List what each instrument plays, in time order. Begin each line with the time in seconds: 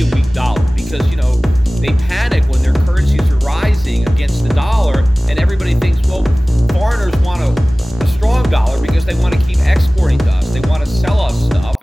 0.02 closed hi-hat
0.12 kick, closed hi-hat
0.24 closed hi-hat
0.34 detuned saw bass A#1, open hi-hat
0.46 closed hi-hat
0.56 kick, closed hi-hat
0.68 closed hi-hat
0.78 detuned saw bass A#1, open hi-hat
0.90 detuned saw bass A#1, closed hi-hat
1.00 kick, closed hi-hat
1.12 closed hi-hat
1.22 detuned saw bass A#1, open hi-hat
1.33 closed hi-hat
1.44 kick, closed hi-hat
1.55 closed hi-hat
1.66 detuned saw bass A#1, open hi-hat
1.77 closed hi-hat
1.88 kick, closed hi-hat
1.99 closed hi-hat
2.09 detuned saw bass A#1, open hi-hat
2.21 closed hi-hat
2.31 kick, closed hi-hat
2.43 closed hi-hat
2.53 detuned saw bass C#2, open hi-hat
2.65 detuned saw bass C#2, closed hi-hat
2.75 kick, closed hi-hat
2.87 closed hi-hat
2.97 detuned saw bass C#2, open hi-hat
3.08 closed hi-hat
3.19 kick, closed hi-hat
3.30 closed hi-hat
3.41 detuned saw bass A#1, open hi-hat
3.52 closed hi-hat
3.63 kick, closed hi-hat
3.74 closed hi-hat
3.85 detuned saw bass A#1, open hi-hat
3.96 closed hi-hat
4.07 kick, closed hi-hat
4.18 closed hi-hat
4.28 detuned saw bass A#1, open hi-hat
4.40 detuned saw bass A#1, closed hi-hat
4.50 kick, closed hi-hat
4.62 closed hi-hat
4.72 detuned saw bass A#1, open hi-hat
4.84 closed hi-hat
4.94 kick, closed hi-hat
5.06 closed hi-hat
5.16 detuned saw bass A#1, open hi-hat
5.27 closed hi-hat
5.38 kick, closed hi-hat
5.49 closed hi-hat
5.60 detuned saw bass A#1, open hi-hat
5.71 closed hi-hat
5.82 kick, closed hi-hat
5.93 closed hi-hat
6.04 detuned saw bass C#2, open hi-hat
6.15 detuned saw bass G#1, closed hi-hat
6.26 kick, closed hi-hat
6.37 closed hi-hat
6.47 detuned saw bass A#1, open hi-hat
6.59 closed hi-hat
6.69 kick, closed hi-hat, ride
6.81 closed hi-hat
6.91 detuned saw bass A#1, open hi-hat
7.03 closed hi-hat
7.13 kick, closed hi-hat, ride
7.25 closed hi-hat
7.35 detuned saw bass A#1, open hi-hat
7.46 closed hi-hat
7.57 kick, closed hi-hat, ride
7.68 closed hi-hat
7.79 detuned saw bass A#1, open hi-hat
7.90 detuned saw bass A#1, closed hi-hat
8.01 kick, closed hi-hat, ride
8.12 closed hi-hat
8.23 detuned saw bass A#1, open hi-hat
8.34 closed hi-hat
8.45 kick, closed hi-hat, ride
8.56 closed hi-hat
8.66 detuned saw bass A#1, open hi-hat
8.78 closed hi-hat
8.88 kick, closed hi-hat, ride
9.00 closed hi-hat
9.10 detuned saw bass A#1, open hi-hat
9.22 closed hi-hat
9.32 kick, closed hi-hat, ride
9.44 closed hi-hat
9.54 detuned saw bass C#2, open hi-hat
9.65 detuned saw bass C#2, closed hi-hat
9.76 kick, closed hi-hat, ride
9.87 closed hi-hat
9.98 detuned saw bass C#2, open hi-hat
10.09 closed hi-hat
10.20 kick, closed hi-hat, ride
10.31 closed hi-hat
10.42 detuned saw bass A#1, open hi-hat
10.53 closed hi-hat
10.64 kick, closed hi-hat, ride
10.75 closed hi-hat
10.85 detuned saw bass A#1, open hi-hat
10.97 closed hi-hat
11.07 kick, closed hi-hat, ride
11.19 closed hi-hat
11.29 detuned saw bass A#1, open hi-hat
11.41 detuned saw bass A#1, closed hi-hat
11.51 kick, closed hi-hat, ride
11.63 closed hi-hat